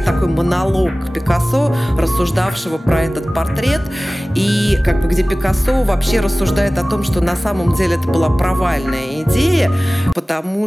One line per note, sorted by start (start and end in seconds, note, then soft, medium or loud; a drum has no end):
0.00 1.64 C3 medium
0.00 1.64 G5 medium
0.07 0.66 C2 loud
0.07 1.43 C3 medium
0.07 1.44 D3 medium
0.07 1.65 D3 medium
0.07 4.83 A#3 medium
0.07 1.44 C4 medium
0.07 1.66 C4 medium
0.07 1.44 A#4 medium
0.07 1.44 D#5 medium
0.07 0.22 D#6 loud
0.07 kick loud
0.07 closed hi-hat medium
0.47 1.30 D6 medium
0.47 closed hi-hat medium
0.69 1.25 C2 loud
0.69 kick loud
0.87 clap loud
0.87 closed hi-hat medium
1.27 1.86 A#2 loud
1.27 2.10 C6 loud
1.27 kick medium
1.27 closed hi-hat medium
1.66 2.70 A#2 medium
1.66 2.86 C3 medium
1.66 2.70 C3 medium
1.66 2.86 G#3 medium
1.66 2.70 A#3 medium
1.66 2.86 F4 medium
1.66 2.70 G#4 medium
1.66 2.71 C#5 medium
1.66 closed hi-hat medium
1.89 2.30 A#1 loud
1.89 kick medium
2.06 2.22 C#6 medium
2.06 closed hi-hat medium
2.29 2.46 A#2 loud
2.47 3.30 F6 loud
2.47 clap loud
2.47 closed hi-hat medium
2.87 4.85 C#3 medium
2.87 3.29 D#3 loud
2.87 4.24 D#3 medium
2.87 4.85 F#3 medium
2.87 4.24 A#3 medium
2.87 4.85 C#4 medium
2.87 6.43 D#4 medium
2.87 4.24 F4 medium
2.87 4.24 F#4 medium
2.87 4.24 C#5 medium
2.87 kick loud
2.87 closed hi-hat medium
3.27 3.50 C#2 loud
3.27 3.69 D#6 loud
3.27 closed hi-hat medium
3.48 3.66 D#3 loud
3.48 clap medium
3.67 4.30 D#2 loud
3.67 4.50 F#6 medium
3.67 kick medium
3.67 closed hi-hat medium
4.07 clap loud
4.07 closed hi-hat medium
4.29 4.67 A#2 loud
4.47 5.23 G6 loud
4.47 closed hi-hat medium
4.68 5.28 F1 loud
4.68 kick loud
4.86 8.03 C3 medium
4.86 6.45 F3 medium
4.86 5.90 F3 medium
4.86 6.45 G#3 medium
4.86 5.90 C4 medium
4.86 5.90 G4 medium
4.86 5.90 G#4 medium
4.86 5.91 D#5 medium
4.86 8.03 G5 medium
4.86 kick loud
4.86 closed hi-hat medium
5.27 5.47 G#1 loud
5.27 5.65 D6 medium
5.27 closed hi-hat medium
5.40 closed hi-hat medium
5.48 6.43 F1 medium
5.48 kick medium
5.53 closed hi-hat medium
5.67 6.50 F6 loud
5.67 clap loud
5.67 closed hi-hat medium
5.88 cross-stick loud
6.06 6.41 F3 medium
6.06 6.41 C4 medium
6.06 6.41 G4 medium
6.06 6.42 G#4 medium
6.06 6.42 D#5 medium
6.06 open hi-hat medium
6.46 7.06 C2 loud
6.46 7.83 C3 medium
6.46 8.05 D3 medium
6.46 7.84 D3 medium
6.46 8.05 A#3 medium
6.46 7.83 C4 medium
6.46 8.05 C4 medium
6.46 7.84 A#4 medium
6.46 7.84 D#5 medium
6.46 6.62 D#6 loud
6.46 kick loud
6.46 closed hi-hat medium
6.81 6.87 C#6 medium
6.87 7.70 D6 medium
6.87 closed hi-hat medium
7.08 7.50 C2 loud
7.08 kick loud
7.26 clap loud
7.26 closed hi-hat medium
7.48 7.66 D#2 loud
7.67 8.26 F2 loud
7.67 8.50 C6 medium
7.67 kick medium
7.67 closed hi-hat medium
8.07 9.10 A#2 medium
8.07 10.12 C3 medium
8.07 9.10 C3 medium
8.07 9.26 G#3 medium
8.07 9.10 A#3 medium
8.07 10.12 A#3 medium
8.07 9.11 G#4 medium
8.07 9.11 C#5 medium
8.07 10.12 F5 medium
8.07 closed hi-hat medium
8.28 8.70 A#1 loud
8.28 kick medium
8.46 8.89 C#6 medium
8.46 closed hi-hat medium
8.69 8.86 G#1 loud
8.87 9.63 F6 loud
8.87 clap loud
8.87 closed hi-hat medium
9.27 10.04 F#2 loud
9.27 10.12 D#3 medium
9.27 10.12 F#3 medium
9.27 10.12 A#3 medium
9.27 10.12 D#4 medium
9.27 10.12 F4 medium
9.27 10.12 F#4 medium
9.27 10.12 C#5 medium
9.27 kick loud
9.27 closed hi-hat medium
9.67 10.08 D#6 loud
9.67 closed hi-hat medium
10.07 10.12 D#3 loud
10.07 10.12 C#6 medium
10.07 kick medium
10.07 closed hi-hat medium